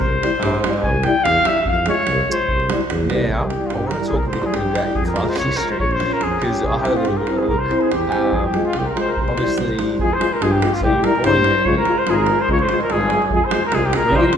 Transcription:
0.00 tuba C2, trumpet C5, davul low
0.22 euphonium G3 E4, davul high
0.42 tuba G2, davul high
0.55 davul high
0.64 euphonium G3 E4, davul high
0.73 davul high
0.83 tuba C2, trumpet G#5, davul low
1.03 euphonium G3 E4, trumpet G5, davul high
1.24 tuba E2, trumpet F5, davul high
1.36 davul high
1.45 euphonium G3 E4, trumpet E5, davul high
1.57 davul high
1.65 tuba F2, trumpet F5, davul low
1.86 euphonium G#3 F4, trumpet C#5, davul high
2.07 tuba C2, davul high
2.18 davul high
2.29 euphonium G#3 F4, trumpet C5
2.40 davul high
2.48 tuba C2, davul low
2.60 davul high
2.70 euphonium G3 E4, davul high
2.81 davul high
2.90 tuba E2, davul high
3.00 davul high
3.10 tuba C2, euphonium G3 E4, davul high
3.30 tuba C2, davul low
3.35 trumpet G#4
3.47 trumpet G4, davul high
3.55 euphonium G3 E4
3.61 davul high
3.66 trumpet F4, davul high
3.74 tuba G2, trumpet G4
3.87 trumpet A#4, davul high
3.97 euphonium G3 E4
4.07 trumpet G#4
4.12 trumpet A#4, davul low
4.16 tuba C2
4.27 trumpet C5
4.33 davul high
4.38 euphonium G3 E4
4.43 trumpet G#4, davul high
4.54 tuba G2, trumpet G4, davul high
4.75 euphonium G3, davul high
4.81 euphonium E4
4.95 trumpet G#4, davul low
5.00 tuba F2
5.06 trumpet A#4
5.16 davul high
5.21 euphonium G#3 F4
5.26 trumpet C5, davul high
5.36 trumpet C#5, davul high
5.42 tuba C2
5.56 trumpet A#4, davul high
5.62 euphonium G#3 F4
5.70 trumpet C5
5.80 tuba A#1, trumpet C#5, flugelhorn C#5, davul low
5.91 flugelhorn C5, trumpet C5, davul high
6.00 euphonium F4, davul high
6.05 euphonium C#4
6.11 trumpet A#4, flugelhorn A#4, davul high
6.21 tuba F2, trumpet G#4, flugelhorn G#4, davul high
6.42 euphonium F4, trumpet G4, flugelhorn G4, davul high
6.46 euphonium C#4
6.54 davul high
6.64 tuba C2, trumpet G#4, flugelhorn G#4, davul low
6.76 flugelhorn G4, trumpet G4
6.85 euphonium C4 E4, davul high
6.96 trumpet F4, flugelhorn F4, davul high
7.05 tuba G2, flugelhorn G4, trumpet G4, davul high
7.17 trumpet A#4, flugelhorn A#4
7.27 euphonium C4 E4, davul high
7.38 trumpet G#4, flugelhorn G#4
7.47 tuba C2, flugelhorn A#4, trumpet A#4, davul low
7.58 flugelhorn C5, trumpet C5
7.70 euphonium C4 E4, davul high
7.80 flugelhorn G#4, trumpet G#4, davul high
7.91 tuba E2, flugelhorn G4, trumpet G4, davul high
8.11 euphonium C4 E4, davul high
8.31 tuba F2, flugelhorn G#4, trumpet G#4, davul low
8.43 flugelhorn G4, trumpet G4
8.53 euphonium G#3 F4, davul high
8.64 flugelhorn F4, trumpet F4, davul high
8.73 tuba C2, flugelhorn G4, davul high
8.78 trumpet G4
8.85 flugelhorn A#4, trumpet A#4
8.95 euphonium G#3 F4, flugelhorn C5, davul high
8.99 trumpet C5
9.07 flugelhorn A#4 C5, trumpet A#4
9.12 flugelhorn A#4, trumpet A#4 C5
9.17 tuba C2, flugelhorn C5, trumpet C5, davul low
9.28 davul high
9.37 euphonium G3 E4, davul high
9.46 davul high
9.58 tuba C2, davul high
9.69 davul high
9.79 euphonium G3 E4, davul high
9.90 davul high
9.99 tuba F2, euphonium G#3 F4, flugelhorn G#4, trumpet G#4, davul low
10.13 flugelhorn C5, trumpet C5
10.20 euphonium G#3 F4, davul high
10.33 trumpet A#4, flugelhorn A#4
10.42 tuba G2, euphonium G#3 F4, trumpet G#4, flugelhorn G#4, davul high
10.51 trumpet G4, flugelhorn G4
10.62 euphonium G#3 F4, davul high
10.73 trumpet F4, flugelhorn F4
10.81 tuba C2, euphonium G3 E4, flugelhorn G4, trumpet G4, davul low
11.04 euphonium G3 E4, trumpet A#4, flugelhorn A#4, davul high
11.24 tuba G2, euphonium G3 E4, trumpet C5, flugelhorn C5, davul high
11.44 euphonium G3 E4, davul high
11.65 tuba C#2, euphonium G#3 F4, trumpet C#5, flugelhorn C#5, davul low
11.77 trumpet A#4, flugelhorn A#4
11.85 euphonium G#3 F4, davul high
11.98 trumpet C5, flugelhorn C5
12.07 tuba G#1, euphonium G#3 F4, trumpet G#4, flugelhorn G#4, davul high
12.13 flugelhorn G#4 A#4, trumpet G#4 A#4
12.19 trumpet A#4, flugelhorn A#4
12.26 euphonium G#3, davul high
12.31 euphonium F4
12.41 trumpet C5, flugelhorn C5
12.49 tuba C#2, euphonium G#3 F4, trumpet C#5, flugelhorn C#5, davul low
12.59 trumpet C5, davul high
12.65 flugelhorn C5, davul high
12.71 euphonium G#3 F4
12.81 trumpet A#4, flugelhorn A#4, davul high
12.90 tuba G#1, euphonium G#3 F4, trumpet G#4, davul high
12.94 flugelhorn G#4
13.01 davul high
13.10 euphonium G#3 F4, davul high
13.22 davul high
13.31 tuba F2, euphonium G#3 F4, davul low
13.35 trumpet G#4, flugelhorn G#4
13.44 flugelhorn C5, trumpet C5
13.51 euphonium G#3 F4, davul high
13.66 flugelhorn A#4, trumpet A#4
13.72 tuba C2, euphonium G#3 F4, trumpet G#4, flugelhorn G#4, davul high
13.86 trumpet G4, flugelhorn G4
13.93 euphonium G#3 F4, trumpet A#4, flugelhorn A#4, davul high
14.12 tuba C2, euphonium G3, flugelhorn C5, trumpet C5, davul low
14.17 euphonium E4
14.33 davul high

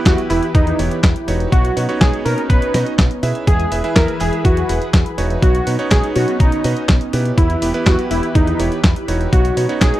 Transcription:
Already playing: analog synth pad E3 E4 G4 B4, electric grand piano B3 E4 G4 B4
0.06 fingered electric bass E2, analog synth lead F#4, kick, snare, clap, closed hi-hat
0.18 closed hi-hat
0.30 fingered electric bass E1, electric grand piano B3 E4 G4 B4, analog synth lead E4, clap, open hi-hat
0.43 closed hi-hat
0.55 fingered electric bass E2, analog synth lead D#4, kick, closed hi-hat
0.67 closed hi-hat
0.79 fingered electric bass E1, electric grand piano B3 E4 G4 C#5, open hi-hat
0.91 closed hi-hat
1.03 fingered electric bass E2, kick, snare, clap, closed hi-hat
1.16 closed hi-hat
1.28 fingered electric bass E1, electric grand piano D#4 F#4 B4 C#5, open hi-hat
1.40 closed hi-hat
1.52 fingered electric bass B1, analog synth pad B3 C#4 D#4, analog synth lead F#4, kick, closed hi-hat
1.65 closed hi-hat
1.77 fingered electric bass B2, electric grand piano D#4 F#4 B4 C#5, open hi-hat
1.89 electric grand piano D#4 F#4 B4 C#5, closed hi-hat
2.01 fingered electric bass B1, analog synth lead G#4, kick, snare, clap, closed hi-hat
2.13 closed hi-hat
2.25 fingered electric bass B2, electric grand piano D#4 F#4 B4 C#5, analog synth lead A#4, open hi-hat
2.38 closed hi-hat
2.49 fingered electric bass B1, analog synth lead B4, kick, closed hi-hat
2.62 closed hi-hat
2.74 fingered electric bass B2, electric grand piano D#4 F#4 B4 D#5, snare, open hi-hat
2.86 closed hi-hat
2.99 fingered electric bass B1, kick, snare, clap, closed hi-hat
3.11 closed hi-hat
3.23 fingered electric bass B2, electric grand piano E4 G#4 B4 E5, open hi-hat
3.35 closed hi-hat
3.47 fingered electric bass E2, analog synth pad E3 E4 G#4 B4, analog synth lead G#4, kick, closed hi-hat
3.60 closed hi-hat
3.72 fingered electric bass E1, electric grand piano E4 G#4 B4 E5, open hi-hat
3.84 electric grand piano E4 G#4 B4 E5, closed hi-hat
3.96 fingered electric bass E2, analog synth lead A#4, kick, snare, clap, closed hi-hat
4.08 closed hi-hat
4.20 fingered electric bass E1, electric grand piano E4 G#4 B4 E5, analog synth lead G#4, clap, open hi-hat
4.33 closed hi-hat
4.45 fingered electric bass E2, analog synth lead F#4, kick, closed hi-hat
4.57 closed hi-hat
4.69 fingered electric bass E1, electric grand piano E4 G#4 B4 F#5, open hi-hat
4.82 closed hi-hat
4.94 fingered electric bass E2, kick, snare, clap, closed hi-hat
5.06 closed hi-hat
5.18 fingered electric bass E1, electric grand piano D#4 F#4 B4 C#5, open hi-hat
5.30 closed hi-hat
5.42 fingered electric bass B1, analog synth pad B3 C#4 D#4, analog synth lead F#4, kick, closed hi-hat
5.55 closed hi-hat
5.67 fingered electric bass B2, electric grand piano D#4 F#4 B4 C#5, open hi-hat
5.79 electric grand piano D#4 F#4 B4 C#5, closed hi-hat
5.91 fingered electric bass B1, analog synth lead G#4, kick, snare, clap, closed hi-hat
6.04 closed hi-hat
6.15 fingered electric bass B2, electric grand piano D#4 F#4 B4 C#5, analog synth lead F#4, open hi-hat
6.28 closed hi-hat
6.40 fingered electric bass B1, analog synth lead D#4, kick, closed hi-hat
6.52 closed hi-hat
6.64 fingered electric bass B2, electric grand piano D#4 F#4 B4 D#5, open hi-hat
6.77 closed hi-hat
6.89 fingered electric bass B1, kick, snare, clap, closed hi-hat
7.01 closed hi-hat
7.13 fingered electric bass B2, electric grand piano B3 E4 G4 B4, open hi-hat
7.25 closed hi-hat
7.37 fingered electric bass E2, analog synth pad E3 E4 G4 B4, analog synth lead E4, kick, closed hi-hat
7.50 closed hi-hat
7.62 fingered electric bass E1, electric grand piano B3 E4 G4 B4, open hi-hat
7.74 electric grand piano B3 E4 G4 B4, closed hi-hat
7.86 fingered electric bass E2, analog synth lead F#4, kick, snare, clap, closed hi-hat
7.99 closed hi-hat
8.11 fingered electric bass E1, electric grand piano B3 E4 G4 B4, analog synth lead E4, open hi-hat
8.23 closed hi-hat
8.35 fingered electric bass E2, analog synth lead D#4, kick, closed hi-hat
8.47 closed hi-hat
8.59 fingered electric bass E1, electric grand piano B3 E4 G4 C#5, open hi-hat
8.72 closed hi-hat
8.84 fingered electric bass E2, kick, snare, clap, closed hi-hat
8.96 closed hi-hat
9.08 fingered electric bass E1, electric grand piano D#4 F#4 B4 C#5, open hi-hat
9.21 closed hi-hat
9.33 fingered electric bass B1, analog synth pad B3 C#4 D#4, analog synth lead F#4, kick, closed hi-hat
9.45 closed hi-hat
9.57 fingered electric bass B2, electric grand piano D#4 F#4 B4 C#5, open hi-hat
9.69 electric grand piano D#4 F#4 B4 C#5, closed hi-hat
9.81 fingered electric bass B1, analog synth lead G#4, kick, snare, clap, closed hi-hat
9.94 closed hi-hat

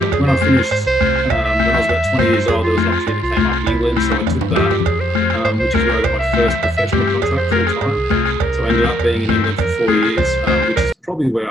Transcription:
Already playing: clarinet G4
0.02 low timbale
0.12 fingered electric bass F2, clarinet G#4, bombo low, bombo rim, cowbell, high conga, long guiro
0.27 clarinet C5
0.41 transistor combo organ C4 F4 G#4, bombo rim, high conga, short guiro
0.57 bombo rim, short guiro
0.71 fingered electric bass G#2, clarinet C5, bombo rim, cowbell, high conga, long guiro
0.86 fingered electric bass C2, clarinet C5
1.00 fingered electric bass C2, transistor combo organ C4 F4 G#4, bombo low, bombo rim, high conga, short guiro
1.16 bombo rim, short guiro
1.30 fingered electric bass C2, clarinet E5, bombo low, bombo rim, cowbell, high conga, long guiro
1.45 clarinet E5
1.59 transistor combo organ C4 E4 G4, bombo rim, high conga, short guiro
1.74 bombo rim, low conga, short guiro
1.89 fingered electric bass E2, bombo rim, cowbell, high conga, long guiro
2.04 fingered electric bass G2
2.18 fingered electric bass G2, transistor combo organ C4 E4 A#4, clarinet C5, bombo low, bombo rim, high conga, low conga, short guiro
2.33 bombo rim, short guiro
2.48 fingered electric bass F2, clarinet G#4, bombo low, bombo rim, cowbell, high conga, long guiro
2.64 clarinet F4
2.78 transistor combo organ C4 F4 G#4, bombo rim, high conga, short guiro
2.92 bombo rim, short guiro
3.07 fingered electric bass G#2, clarinet F4, bombo rim, cowbell, high conga, long guiro
3.22 fingered electric bass C2, clarinet F4
3.36 fingered electric bass C2, transistor combo organ C4 F4 G#4, bombo low, bombo rim, high conga, short guiro
3.52 bombo rim, short guiro
3.67 fingered electric bass C2, clarinet E4, bombo low, bombo rim, cowbell, long guiro
3.83 clarinet E4
3.96 transistor combo organ C4 E4 G4, bombo rim, high conga, short guiro
4.11 bombo rim, high conga, high timbale, short guiro
4.21 high conga
4.26 fingered electric bass E2, bombo rim, cowbell, high timbale, long guiro
4.31 low conga
4.41 fingered electric bass G2, low conga, high timbale
4.51 low conga
4.55 fingered electric bass G2, transistor combo organ C4 E4 G4, clarinet G4, bombo low, bombo rim, low timbale, short guiro
4.60 low conga
4.70 bombo rim, low conga, low timbale, short guiro
4.80 low conga
4.85 fingered electric bass F2, clarinet G#4, bombo low, bombo rim, cowbell, long guiro
5.00 clarinet C5
5.15 transistor combo organ C4 F4 G#4, bombo rim, high conga, short guiro
5.30 bombo rim, short guiro
5.44 fingered electric bass G#2, clarinet C5, bombo rim, cowbell, high conga, long guiro
5.59 fingered electric bass C2, clarinet C5
5.74 fingered electric bass C2, transistor combo organ C4 F4 G#4, clarinet A#4, bombo low, bombo rim, high conga, low timbale, short guiro
5.89 bombo rim, short guiro
6.04 fingered electric bass C2, clarinet C5, bombo low, bombo rim, cowbell, high conga, long guiro
6.19 clarinet E5
6.33 transistor combo organ C4 E4 G4, bombo rim, high conga, short guiro
6.48 bombo rim, low conga, short guiro
6.63 fingered electric bass E2, clarinet E5, bombo rim, cowbell, high conga, long guiro
6.77 fingered electric bass G2, clarinet E5
6.92 fingered electric bass G2, transistor combo organ C4 E4 G4, clarinet G4, bombo low, bombo rim, high conga, low conga, low timbale, short guiro
7.07 bombo rim, short guiro
7.22 fingered electric bass F2, clarinet G#4, bombo low, bombo rim, cowbell, long guiro
7.37 clarinet C5
7.51 transistor combo organ C4 F4 G#4, clarinet A#4, bombo rim, high conga, short guiro
7.67 clarinet G#4, bombo rim, short guiro
7.81 fingered electric bass G#2, clarinet G#4, bombo rim, cowbell, high conga, long guiro
7.96 fingered electric bass C2
8.10 fingered electric bass C2, transistor combo organ C4 F4 G#4, bombo low, bombo rim, high conga, low timbale, short guiro
8.25 bombo rim, short guiro
8.40 fingered electric bass C2, clarinet A#4, bombo low, bombo rim, cowbell, high conga, long guiro
8.69 transistor combo organ C4 E4 G4, bombo rim, high conga, short guiro
8.84 bombo rim, low conga, short guiro
8.99 fingered electric bass E2, bombo rim, cowbell, high conga, long guiro
9.14 fingered electric bass G2
9.28 fingered electric bass G2, transistor combo organ C4 E4 G4, bombo low, bombo rim, high conga, low conga, low timbale, short guiro
9.44 bombo rim, short guiro
9.58 fingered electric bass F2, clarinet A#4, bombo low, bombo rim, cowbell, high conga, low conga, long guiro
9.88 transistor combo organ C4 F4 G#4, clarinet G#4, bombo rim, high conga, short guiro
10.03 bombo rim, short guiro
10.17 fingered electric bass C2, clarinet C5, bombo low, bombo rim, cowbell, high conga, low conga, long guiro
10.47 fingered electric bass C#2, transistor combo organ C4 F4 G#4, clarinet C5, bombo rim, high conga, low conga, low timbale, short guiro
10.62 bombo rim, short guiro
10.76 fingered electric bass C2, clarinet A#4, bombo low, bombo rim, cowbell, high conga, low conga, long guiro

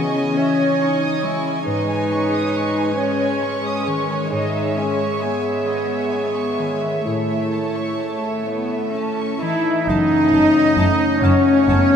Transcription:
Already playing: harp C#3 E3 C#4 C#5, cello section B3, viola section C#4, clarinet G#4, violin section D#5 G#5 C#6
0.15 violin section G#5
0.36 cello section C#4, clarinet C#5, violin section E5
0.60 violin section G#5
0.80 harp C#4, cello section D#4, violin section C#6
1.03 violin section D#6
1.23 harp G#3, cello section E4, violin section C#6
1.47 violin section G#5
1.66 harp G#2, viola section G#3, cello section D#4, clarinet B4, violin section C#5 D#5
1.91 violin section G#5
2.10 harp C#4, violin section C#6
2.35 violin section D#6
2.56 violin section C#6
2.79 violin section G#5
2.98 cello section C#4, clarinet C#5, violin section D#5
3.22 violin section G#5
3.42 harp C#4, violin section C#6
3.66 violin section D#6
3.87 harp D#3, violin section C#6
4.10 violin section G#5
4.31 harp G#2, cello section D#4, clarinet G#4, violin section D#5 E5
4.55 violin section E5
4.76 harp C#4, cello section C#4, violin section G#5
4.99 violin section C#6
5.20 cello section B3, harp G#4, violin section G#5
5.43 violin section E5
5.66 violin section D#5, harp E5
5.89 violin section E5
6.10 harp C#4, violin section G#5
6.35 violin section C#6
6.59 harp D#3, violin section G#5
6.82 violin section E5
7.05 harp A2, viola section A3, cello section A3, clarinet E4, violin section C#5
7.30 violin section E5
7.53 harp C#4, violin section A5
7.76 violin section C#6
8.00 violin section A5
8.25 violin section E5
8.46 cello section B3, harp C#5, violin section C#5
8.71 violin section E5
8.94 cello section C#4, harp C#4, violin section A5
9.19 violin section C#6
9.41 harp E3, cello section D#4, viola section E4, oboe E4, violin section E5 A5, flute section E5
9.65 violin section E5
9.87 double bass section F#1, cello section F#2, harp F#2, french horn section A3 C#4, oboe D#4, viola section D#4, flute section D#5, violin section D#5 A5
10.10 harp C#3
10.32 double bass section F#1, cello section F#2, harp C#4, violin section A5
10.55 harp F#4
10.77 double bass section F#1, cello section F#2, harp A3, violin section A5
11.00 harp C#5
11.22 double bass section F#1, cello section F#2, clarinet A3, viola section C#4, oboe C#4, violin section C#5 A5, flute section C#5, harp F#5
11.67 double bass section F#1, cello section F#2, clarinet B3, harp F#5, violin section A5
11.92 harp C#5

